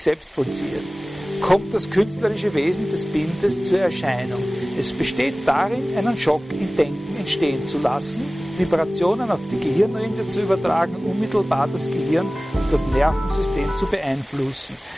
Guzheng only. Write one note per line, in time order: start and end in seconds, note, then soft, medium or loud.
0.46 1.97 E5 medium
0.66 0.91 C5 medium
0.85 1.59 B4 medium
1.03 1.50 A4 medium
1.22 2.73 G4 medium
1.51 2.54 A4 medium
1.60 2.23 B4 medium
1.98 3.70 E5 medium
2.17 2.42 C5 medium
2.36 3.01 B4 medium
2.54 4.05 A4 medium
2.73 3.48 G4 medium
3.01 3.29 B4 medium
3.30 3.74 B4 medium
3.49 4.24 G4 medium
3.68 3.93 C5 medium
3.87 4.61 B4 medium
4.05 4.52 A4 medium
4.24 5.75 G4 medium
4.52 4.99 A4 medium
4.62 5.24 B4 medium
5.00 5.55 A4 medium
5.18 5.43 C5 medium
5.37 6.03 B4 medium
5.56 7.07 A4 medium
5.75 7.26 G4 medium
6.03 6.37 B4 medium
6.31 6.69 C5 medium
6.50 8.01 E5 medium
6.70 6.95 C5 medium
6.89 7.64 B4 medium
7.07 7.54 A4 medium
7.26 8.76 G4 medium
7.55 8.58 A4 medium
7.64 8.27 B4 medium
8.02 9.74 E5 medium
8.21 8.45 C5 medium
8.39 9.05 B4 medium
8.58 10.08 A4 medium
8.77 9.52 G4 medium
9.05 9.33 B4 medium
9.33 9.77 B4 medium
9.52 10.27 G4 medium
9.71 9.96 C5 medium
9.90 10.65 B4 medium
10.09 10.56 A4 medium
10.28 11.79 G4 medium
10.56 11.03 A4 medium
10.66 11.28 B4 medium
11.03 11.59 A4 medium
11.22 11.47 C5 medium
11.41 12.07 B4 medium
11.60 13.10 A4 medium
11.79 13.30 G4 medium
12.07 12.41 B4 medium
12.35 12.73 C5 medium
12.54 13.91 E5 medium
12.73 12.98 C5 medium
12.92 13.67 B4 medium
13.11 13.58 A4 medium
13.30 13.91 G4 medium
13.58 13.91 A4 medium
13.68 13.91 B4 medium